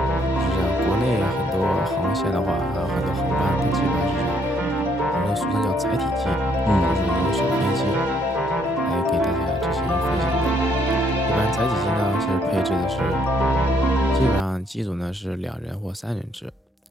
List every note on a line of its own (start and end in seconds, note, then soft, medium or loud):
0.00 2.18 C2 medium
0.00 2.14 E4 medium
0.00 0.13 G4 medium
0.00 2.14 A#4 medium
0.00 0.12 A#5 medium
0.08 0.19 E3 medium
0.08 0.27 D5 medium
0.22 0.41 E4 medium
0.22 0.40 E5 medium
0.36 0.47 A#3 medium
0.36 0.55 C4 medium
0.36 0.55 C6 medium
0.50 0.60 C4 medium
0.50 0.69 G4 medium
0.63 0.83 D4 medium
0.63 0.82 D5 medium
0.63 0.82 E5 medium
0.77 0.88 A#3 medium
0.77 0.97 E4 medium
0.91 1.02 C4 medium
0.91 1.11 G5 medium
1.06 1.25 C5 medium
1.06 1.25 D5 medium
1.06 1.25 G5 medium
1.20 1.31 E3 medium
1.20 1.39 A#4 medium
1.34 1.53 G5 medium
1.48 1.67 C5 medium
1.48 1.67 E5 medium
1.62 1.73 D3 medium
1.62 1.81 G4 medium
1.62 1.81 A#5 medium
1.75 1.86 E3 medium
1.75 1.95 D5 medium
1.90 2.09 E4 medium
1.90 2.09 E5 medium
2.03 2.14 A#3 medium
2.03 2.23 C4 medium
2.03 2.23 C6 medium
2.18 2.29 C4 medium
2.18 2.37 G4 medium
2.31 5.54 C2 medium
2.31 5.50 D4 medium
2.31 2.51 D4 medium
2.31 5.50 A#4 medium
2.31 2.51 D5 medium
2.31 2.51 F5 medium
2.46 2.57 A#3 medium
2.46 2.65 F4 medium
2.60 2.71 C4 medium
2.60 2.79 A5 medium
2.75 2.93 C5 medium
2.75 2.93 D5 medium
2.75 2.93 A5 medium
2.88 2.99 F3 medium
2.88 3.07 A#4 medium
3.02 3.13 C4 medium
3.02 3.21 A5 medium
3.17 3.35 C5 medium
3.17 3.35 F5 loud
3.30 3.41 D3 medium
3.30 3.49 A4 medium
3.30 3.49 A#5 loud
3.44 3.55 F3 medium
3.44 3.63 D5 medium
3.59 3.77 F4 medium
3.59 3.77 F5 medium
3.72 3.83 A#3 medium
3.72 3.91 C4 medium
3.72 3.91 C6 medium
3.86 3.97 C4 medium
3.86 4.05 A4 medium
3.86 4.05 A#5 medium
4.01 4.19 D4 medium
4.01 4.19 D5 medium
4.01 4.19 F5 medium
4.14 4.25 A#3 medium
4.14 4.33 F4 medium
4.28 4.39 C4 medium
4.28 4.48 A5 medium
4.43 4.62 C5 medium
4.43 4.62 D5 medium
4.43 4.61 A5 medium
4.57 4.67 F3 medium
4.57 4.76 A#4 medium
4.71 4.81 C4 medium
4.71 4.90 A5 medium
4.85 5.04 C5 medium
4.85 5.04 F5 loud
4.99 5.10 D3 medium
4.99 5.18 A4 medium
4.99 5.17 A#5 medium
5.13 5.23 F3 medium
5.13 5.32 D5 medium
5.28 5.46 F4 medium
5.28 5.46 F5 medium
5.41 5.52 A#3 medium
5.41 5.60 C4 medium
5.41 5.59 C6 loud
5.55 5.66 C4 medium
5.55 5.74 A4 medium
5.55 5.73 A#5 medium
5.68 8.91 C2 medium
5.68 5.88 D4 medium
5.68 8.87 E4 medium
5.68 8.87 A#4 medium
5.68 5.88 D5 loud
5.68 5.88 E5 medium
5.83 5.94 A#3 medium
5.83 6.02 E4 medium
5.97 6.08 C4 medium
5.97 6.16 G5 medium
6.11 6.30 C5 medium
6.11 6.30 D5 medium
6.11 6.29 G5 medium
6.25 6.36 E3 medium
6.25 6.44 A#4 loud
6.39 6.50 C4 medium
6.39 6.58 G5 medium
6.54 6.72 C5 medium
6.54 6.72 E5 medium
6.67 6.78 D3 medium
6.67 6.86 G4 medium
6.67 6.85 A#5 medium
6.81 6.92 E3 medium
6.81 7.00 D5 medium
6.96 7.14 E4 medium
6.96 7.14 E5 medium
7.09 7.19 A#3 medium
7.09 7.28 C4 medium
7.09 7.27 C6 medium
7.22 7.34 C4 medium
7.22 7.42 G4 medium
7.22 7.41 A#5 medium
7.37 7.56 D4 medium
7.37 7.56 D5 loud
7.37 7.55 E5 medium
7.51 7.62 A#3 medium
7.51 7.70 E4 medium
7.65 7.76 C4 medium
7.65 7.84 G5 medium
7.78 7.98 C5 medium
7.78 7.98 D5 medium
7.78 7.97 G5 medium
7.93 8.04 E3 medium
7.93 8.12 A#4 loud
8.07 8.18 C4 medium
8.07 8.26 G5 medium
8.22 8.40 C5 medium
8.22 8.40 E5 medium
8.35 8.46 D3 medium
8.35 8.54 G4 medium
8.35 8.54 A#5 medium
8.49 8.60 E3 medium
8.49 8.68 D5 medium
8.64 8.82 E4 medium
8.64 8.82 E5 loud
8.77 8.88 A#3 medium
8.77 8.96 C4 loud
8.77 8.96 C6 medium
8.91 9.02 C4 medium
8.91 9.10 G4 medium
8.91 9.10 A#5 medium
9.05 12.27 C2 medium
9.05 9.24 D4 medium
9.05 12.24 F4 medium
9.05 12.24 A4 medium
9.05 9.24 E5 medium
9.05 9.24 E5 loud
9.20 9.30 A3 medium
9.20 9.38 E4 medium
9.33 9.44 C4 medium
9.33 9.52 A5 medium
9.47 9.66 C5 medium
9.47 9.66 E5 medium
9.47 9.66 F5 medium
9.62 9.72 E3 medium
9.62 9.80 A4 medium
9.75 9.86 C4 medium
9.75 9.94 A5 medium
9.89 10.08 C5 medium
9.89 10.08 F5 loud
9.89 10.08 D6 medium
10.03 10.14 D3 medium
10.03 10.22 F4 medium
10.03 10.22 A5 medium
10.17 10.28 E3 medium
10.17 10.36 E5 medium
10.31 10.50 E4 medium
10.31 10.50 F5 medium
10.45 10.56 A3 medium
10.45 10.64 C4 medium
10.45 10.64 C6 medium
10.59 10.70 C4 medium
10.59 10.78 A4 medium
10.59 10.78 A5 medium
10.73 10.92 D4 medium
10.73 10.92 E5 medium
10.73 10.92 E5 loud
10.87 10.98 A3 medium
10.87 11.06 E4 loud
11.02 11.12 C4 medium
11.02 11.20 A5 medium
11.15 11.34 C5 medium
11.15 11.35 E5 medium
11.15 11.34 F5 medium
11.30 11.41 E3 medium
11.30 11.48 A4 loud
11.44 11.54 C4 medium
11.44 11.62 A5 medium
11.57 11.76 C5 medium
11.57 11.76 F5 loud
11.57 11.76 D6 medium
11.71 11.83 D3 medium
11.71 11.90 F4 medium
11.71 11.90 A5 medium
11.86 11.96 E3 medium
11.86 12.04 E5 medium
12.00 12.18 E4 medium
12.00 12.18 F5 medium
12.14 12.24 A3 medium
12.14 12.32 C4 medium
12.14 12.32 C6 medium
12.28 12.38 C4 medium
12.28 12.46 A4 medium
12.28 12.46 A5 medium
12.42 14.40 C2 medium
12.42 12.60 D4 medium
12.42 14.40 E4 medium
12.42 14.40 A#4 medium
12.42 12.60 D5 loud
12.42 12.60 E5 medium
12.56 12.66 A#3 medium
12.56 12.74 E4 medium
12.70 12.80 C4 medium
12.70 12.88 G5 medium
12.83 13.02 C5 medium
12.83 13.02 D5 medium
12.83 13.02 G5 medium
12.98 13.09 E3 medium
12.98 13.17 A#4 loud
13.12 13.23 C4 medium
13.12 13.30 G5 medium
13.12 13.30 A#5 medium
13.26 13.45 C5 medium
13.26 13.45 E5 loud
13.26 13.44 D6 medium
13.40 13.51 D3 medium
13.40 13.59 G4 medium
13.40 13.59 A#5 medium
13.54 13.65 E3 medium
13.54 13.72 D5 medium
13.68 13.87 E4 medium
13.68 13.86 E5 loud
13.82 13.93 A#3 medium
13.82 14.01 C4 loud
13.82 14.01 C6 medium
13.96 14.07 C4 medium
13.96 14.15 G4 medium
13.96 14.15 A#5 medium
14.09 14.29 D4 medium
14.09 14.28 D5 loud
14.09 14.29 E5 medium
14.25 14.35 A#3 medium
14.25 14.40 E4 medium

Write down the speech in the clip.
就是像国内很多航线的话，还有很多航班，它基本上是这种，我们的俗称叫载体机，嗯，就是这种小飞机来给大家执行飞行的。一般载体机呢是配置的是，基本上机组呢是两人或三人制，